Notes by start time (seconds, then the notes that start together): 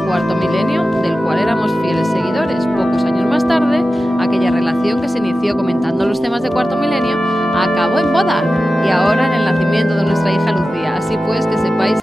Already playing: A1
0.07 C3 A3 E4 C5
1.14 B4
2.20 G1 B2 B3 E4 A4
2.75 G4
5.37 C3
6.37 F2 D3 A3 F4 D5
8.41 E2 E3 A3 C4 C5
9.49 E3 G#3 D4
10.05 B4
10.64 A1 E3 A3 C4 A4